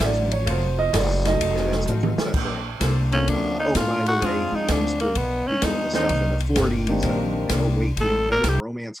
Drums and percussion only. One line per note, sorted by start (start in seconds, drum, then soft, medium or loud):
0.00 kick soft
0.00 snare medium
0.00 hi-hat pedal medium
0.00 ride medium
0.32 ride medium
0.47 kick soft
0.47 ride medium
0.94 kick soft
0.94 snare medium
0.94 hi-hat pedal medium
0.94 ride medium
1.25 snare medium
1.25 ride medium
1.40 kick soft
1.40 ride medium
1.56 snare soft
1.72 snare medium
1.87 hi-hat pedal medium
2.03 high tom medium
2.18 snare loud
2.34 kick medium
2.34 crash medium
2.81 kick soft
2.81 snare medium
2.81 hi-hat pedal medium
2.81 ride medium
3.12 ride soft
3.28 kick soft
3.28 ride medium
3.75 kick soft
3.75 snare medium
3.75 hi-hat pedal medium
3.75 ride medium
4.06 ride medium
4.22 kick soft
4.22 ride medium
4.68 kick soft
4.68 snare medium
4.68 hi-hat pedal medium
4.68 ride medium
5.00 ride medium
5.15 kick soft
5.15 ride medium
5.62 kick soft
5.62 snare medium
5.62 hi-hat pedal medium
5.62 ride medium
5.94 snare medium
6.09 kick soft
6.09 ride medium
6.40 ride medium
6.56 kick soft
6.56 snare medium
6.56 hi-hat pedal medium
6.56 ride medium
6.87 ride medium
7.03 kick soft
7.03 ride medium
7.49 kick soft
7.49 snare medium
7.49 hi-hat pedal medium
7.49 ride medium
7.97 kick soft
7.97 ride medium
8.44 kick soft
8.44 snare medium
8.44 hi-hat pedal medium
8.44 ride medium